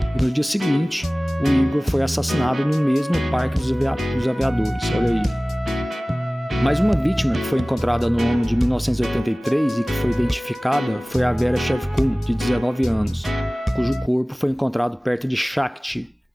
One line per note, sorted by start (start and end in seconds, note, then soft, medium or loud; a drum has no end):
0.00 0.14 A1 medium
0.00 0.57 E5 loud
0.00 kick medium
0.19 kick loud
0.19 snare loud
0.19 closed hi-hat loud
0.44 closed hi-hat soft
0.60 0.74 A3 medium
0.60 0.76 A3 medium
0.60 0.76 C#4 medium
0.60 0.75 E4 medium
0.60 0.76 E4 medium
0.60 0.75 F#4 medium
0.60 0.77 F#4 loud
0.60 0.75 B4 loud
0.60 closed hi-hat medium
1.03 1.40 E2 loud
1.03 1.84 C#5 loud
1.03 closed hi-hat medium
1.28 closed hi-hat soft
1.45 1.67 D#2 medium
1.45 1.61 G#3 medium
1.45 1.59 B3 medium
1.45 1.61 B3 medium
1.45 1.59 D#4 medium
1.45 1.61 D#4 medium
1.45 1.61 F#4 loud
1.45 1.59 G#4 medium
1.45 1.59 B4 medium
1.45 closed hi-hat medium
1.87 2.45 E2 loud
1.87 kick loud
1.87 snare loud
1.87 closed hi-hat loud
2.12 closed hi-hat soft
2.29 2.45 G#3 medium
2.29 2.43 B3 medium
2.29 2.45 B3 medium
2.29 2.43 D#4 medium
2.29 2.45 D#4 medium
2.29 2.45 F#4 loud
2.29 2.43 G#4 medium
2.29 2.44 B4 medium
2.29 3.60 C#5 loud
2.29 closed hi-hat medium
2.53 2.62 B3 soft
2.53 2.62 D#4 medium
2.53 2.62 G#4 medium
2.53 2.61 B4 medium
2.72 closed hi-hat medium
2.96 closed hi-hat medium
3.13 3.50 D#2 medium
3.13 3.29 G#3 medium
3.13 3.27 B3 medium
3.13 3.29 B3 medium
3.13 3.27 D#4 medium
3.13 3.30 D#4 medium
3.13 3.29 F#4 medium
3.13 3.27 G#4 medium
3.13 3.28 B4 medium
3.13 closed hi-hat medium
3.39 closed hi-hat soft
3.56 3.93 C#2 loud
3.56 4.45 B4 medium
3.56 kick loud
3.56 snare loud
3.56 closed hi-hat loud
3.81 closed hi-hat soft
3.97 4.20 F#1 medium
3.97 4.13 G#3 medium
3.97 4.11 B3 medium
3.97 4.13 B3 medium
3.97 4.12 D#4 medium
3.97 4.14 D#4 medium
3.97 4.13 F#4 loud
3.97 4.12 G#4 medium
3.97 4.12 B4 medium
3.97 closed hi-hat medium
4.22 muted clean electric guitar stroke soft
4.40 4.77 B1 loud
4.40 5.29 F#5 loud
4.40 closed hi-hat medium
4.65 closed hi-hat medium
4.82 5.19 A1 medium
4.82 4.96 A3 medium
4.82 4.98 A3 medium
4.82 4.98 C#4 medium
4.82 4.96 E4 medium
4.82 4.98 E4 medium
4.82 4.96 F#4 medium
4.82 4.98 F#4 loud
4.82 4.96 B4 medium
4.82 closed hi-hat medium
5.07 closed hi-hat soft
5.24 5.82 B1 loud
5.24 6.51 E5 loud
5.24 kick loud
5.24 snare loud
5.24 closed hi-hat loud
5.49 closed hi-hat medium
5.66 5.80 A3 medium
5.66 5.82 A3 loud
5.66 5.82 C#4 medium
5.66 5.80 E4 medium
5.66 5.82 E4 medium
5.66 5.80 F#4 medium
5.66 5.82 F#4 loud
5.66 5.81 B4 loud
5.66 closed hi-hat medium
5.91 5.99 A3 medium
5.91 5.99 E4 medium
5.91 5.99 F#4 medium
5.91 5.98 B4 medium
5.91 closed hi-hat soft
6.09 6.45 B2 loud
6.09 high tom medium
6.50 6.87 B1 medium
6.50 6.64 A3 medium
6.50 6.66 A3 medium
6.50 6.66 C#4 medium
6.50 6.64 E4 medium
6.50 6.66 E4 medium
6.50 6.64 F#4 medium
6.50 6.66 F#4 medium
6.50 6.65 B4 loud
6.50 7.37 E5 loud
6.50 mid tom medium
6.93 7.30 B1 medium
6.93 kick loud
6.93 mid tom medium
7.18 mid tom medium
7.34 7.48 A3 medium
7.34 7.50 A3 medium
7.34 7.50 C#4 medium
7.34 7.48 E4 medium
7.34 7.51 E4 medium
7.34 7.48 F#4 medium
7.34 7.51 F#4 loud
7.34 7.49 B4 medium
7.34 7.78 C#5 medium
7.34 floor tom loud
7.59 floor tom loud
7.77 8.35 E1 medium
7.77 8.58 B4 medium
7.77 closed hi-hat medium
8.01 closed hi-hat soft
8.18 8.32 G#3 medium
8.18 8.34 B3 medium
8.18 8.33 C#4 medium
8.18 8.34 C#4 medium
8.18 8.34 F#4 medium
8.18 8.33 F#4 medium
8.18 8.34 G#4 medium
8.18 8.33 B4 loud
8.18 closed hi-hat medium
8.43 8.59 G#1 medium
8.43 closed hi-hat soft
8.61 9.19 G#1 medium
8.61 kick loud
8.61 cross-stick loud
8.61 closed hi-hat medium
8.85 closed hi-hat soft
9.02 9.16 G#3 medium
9.02 9.19 B3 medium
9.02 9.17 C#4 medium
9.02 9.19 C#4 medium
9.02 9.17 F#4 medium
9.02 9.19 F#4 medium
9.02 9.19 G#4 medium
9.02 9.17 B4 medium
9.02 9.19 C#5 loud
9.02 closed hi-hat medium
9.30 9.36 F#4 soft
9.30 9.36 G#4 soft
9.44 9.89 C#5 loud
9.44 closed hi-hat medium
9.69 closed hi-hat medium
9.87 10.24 G#1 medium
9.87 10.01 G#3 medium
9.87 10.03 B3 medium
9.87 10.01 C#4 medium
9.87 10.03 C#4 medium
9.87 10.02 F#4 medium
9.87 10.03 F#4 medium
9.87 10.03 G#4 medium
9.87 10.72 B4 loud
9.87 10.02 B4 medium
9.87 closed hi-hat medium
10.12 closed hi-hat soft
10.30 kick loud
10.30 cross-stick loud
10.30 closed hi-hat medium
10.55 closed hi-hat soft
10.71 10.85 G#3 medium
10.71 10.87 B3 medium
10.71 10.85 C#4 medium
10.71 10.87 C#4 medium
10.71 10.86 F#4 medium
10.71 10.88 F#4 medium
10.71 10.88 G#4 medium
10.71 11.18 B4 medium
10.71 10.86 B4 medium
10.71 closed hi-hat medium
11.14 11.72 E1 loud
11.14 12.84 G#4 medium
11.14 closed hi-hat medium
11.38 closed hi-hat soft
11.56 11.70 G#3 medium
11.56 11.72 B3 medium
11.56 11.72 C#4 medium
11.56 11.70 C#4 medium
11.56 11.72 F#4 medium
11.56 11.70 F#4 medium
11.56 11.72 G#4 medium
11.56 11.71 B4 medium
11.56 closed hi-hat medium
11.82 11.97 F#1 medium
11.97 12.56 G#1 medium
11.97 kick loud
11.97 cross-stick loud
11.97 closed hi-hat medium
12.22 closed hi-hat soft
12.40 12.54 G#3 medium
12.40 12.56 B3 medium
12.40 12.54 C#4 medium
12.40 12.56 C#4 medium
12.40 12.56 F#4 medium
12.40 12.55 F#4 medium
12.40 12.56 G#4 medium
12.40 12.55 B4 medium
12.40 closed hi-hat medium
12.66 12.73 F#4 soft
12.66 12.73 G#4 soft
12.83 13.19 E1 medium
12.83 closed hi-hat medium
13.07 closed hi-hat medium
13.24 13.47 G#1 medium
13.24 13.38 G#3 medium
13.24 13.41 B3 medium
13.24 13.39 C#4 loud
13.24 13.41 C#4 medium
13.24 13.39 F#4 medium
13.24 13.41 F#4 medium
13.24 13.41 G#4 medium
13.24 13.39 B4 medium
13.24 14.06 E5 loud
13.24 closed hi-hat medium
13.67 14.06 B1 loud
13.67 kick loud
13.67 cross-stick loud
13.67 closed hi-hat medium
13.92 closed hi-hat soft